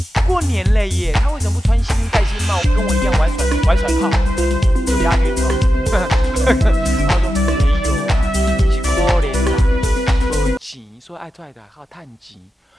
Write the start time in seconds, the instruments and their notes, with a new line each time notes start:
0.04 shaker
0.16 analog synth bass F2, kick, clap, shaker
0.29 shaker
0.41 analog synth bass F2, open hi-hat, shaker
0.54 shaker
0.65 analog synth bass F2, kick, shaker
0.80 shaker
0.91 analog synth bass F2, open hi-hat, shaker
1.04 analog synth bass F1, shaker
1.15 analog synth bass C2, kick, clap, shaker
1.29 shaker
1.40 analog synth bass F2, open hi-hat, shaker
1.54 shaker
1.65 analog synth bass F2, kick, reverse cymbal, shaker
1.78 shaker
1.89 analog synth bass F2, kick, clap, open hi-hat, shaker
2.03 shaker
2.14 analog synth bass F1, kick, clap, shaker
2.27 shaker
2.39 analog synth bass F2, open hi-hat, shaker
2.52 shaker
2.64 analog synth bass C2, ambient pad D3 G3 C4 E4, synth arpeggio sound D4, supersaw synth C5, kick, shaker
2.77 synth arpeggio sound G3, shaker
2.89 analog synth bass C2, synth arpeggio sound G3, open hi-hat, shaker
3.02 analog synth bass G1, synth arpeggio sound C4, shaker
3.13 analog synth bass G1, synth arpeggio sound G3, kick, snare, clap, shaker
3.27 synth arpeggio sound D4, shaker
3.39 analog synth bass C2, synth arpeggio sound G3, supersaw synth B4, open hi-hat, shaker
3.51 synth arpeggio sound D4, cross-stick, snare, shaker
3.63 analog synth bass C2, synth arpeggio sound G3, kick, shaker
3.76 synth arpeggio sound G3, snare
3.88 analog synth bass C2, synth arpeggio sound E4, open hi-hat, shaker
4.01 synth arpeggio sound G3, shaker
4.13 analog synth bass C2, supersaw synth C5, kick, snare, clap, shaker
4.26 synth arpeggio sound G3, shaker
4.37 analog synth bass C2, synth arpeggio sound F4, open hi-hat, shaker
4.50 synth arpeggio sound G3, closed hi-hat, shaker
4.63 analog synth bass C2, synth arpeggio sound G4, kick, shaker
4.76 synth arpeggio sound C4, shaker
4.87 analog synth bass C2, synth arpeggio sound C4, supersaw synth B4, snare, open hi-hat, shaker
4.99 analog synth bass G1, synth arpeggio sound F4, snare, shaker
5.12 analog synth bass G1, synth arpeggio sound C4, kick, snare, clap, shaker
5.25 synth arpeggio sound G4, shaker
5.37 analog synth bass C2, synth arpeggio sound C4, supersaw synth C5, open hi-hat, shaker
5.50 synth arpeggio sound G4, cross-stick, snare, shaker
5.62 analog synth bass C2, synth arpeggio sound C4, kick, shaker
5.75 synth arpeggio sound C4
5.86 analog synth bass C2, synth arpeggio sound A4, kick, open hi-hat, shaker
5.98 synth arpeggio sound C4, shaker
6.11 analog synth bass C2, synth arpeggio sound C4, kick, snare, clap, open hi-hat, shaker
6.24 synth arpeggio sound C4, snare, shaker
6.36 analog synth bass C2, synth arpeggio sound B4, open hi-hat, shaker
6.49 synth arpeggio sound C4, shaker
6.61 analog synth bass C2, synth arpeggio sound E4, supersaw synth E5, kick, shaker
6.74 synth arpeggio sound G3, shaker
6.86 analog synth bass C2, synth arpeggio sound G3, open hi-hat, shaker
6.99 analog synth bass G1, synth arpeggio sound D4, shaker
7.10 analog synth bass G1, synth arpeggio sound G3, kick, snare, clap, shaker
7.23 synth arpeggio sound E4, shaker
7.35 analog synth bass C2, synth arpeggio sound G3, supersaw synth D5, open hi-hat, shaker
7.48 synth arpeggio sound E4, cross-stick, snare, shaker
7.60 analog synth bass C2, synth arpeggio sound G3, kick, shaker
7.73 synth arpeggio sound G3, snare
7.84 analog synth bass C2, synth arpeggio sound E4, open hi-hat, shaker
7.97 synth arpeggio sound G3, shaker
8.09 analog synth bass C2, supersaw synth E5, kick, snare, clap, shaker
8.23 synth arpeggio sound G3, shaker
8.34 analog synth bass C2, synth arpeggio sound G4, open hi-hat, shaker
8.47 synth arpeggio sound G3, closed hi-hat, shaker
8.59 analog synth bass C2, synth arpeggio sound G4, kick, shaker
8.72 synth arpeggio sound C4, shaker
8.84 analog synth bass C2, synth arpeggio sound C4, supersaw synth D5, snare, open hi-hat, shaker
8.97 analog synth bass G1, synth arpeggio sound F4, snare, shaker
9.09 analog synth bass G1, synth arpeggio sound C4, kick, snare, clap, shaker
9.22 synth arpeggio sound G4, shaker
9.34 analog synth bass C2, synth arpeggio sound C4, supersaw synth B4, open hi-hat, shaker
9.46 synth arpeggio sound G4, cross-stick, snare, shaker
9.58 analog synth bass C2, synth arpeggio sound C4, kick, shaker
9.71 synth arpeggio sound C4
9.83 analog synth bass C2, synth arpeggio sound A4, kick, open hi-hat, shaker
9.96 synth arpeggio sound C4, shaker
10.08 analog synth bass C2, synth arpeggio sound C4, kick, snare, clap, open hi-hat, shaker
10.21 synth arpeggio sound C4, snare, shaker
10.32 analog synth bass G1, synth arpeggio sound C5, open hi-hat, shaker
10.45 synth arpeggio sound C4, shaker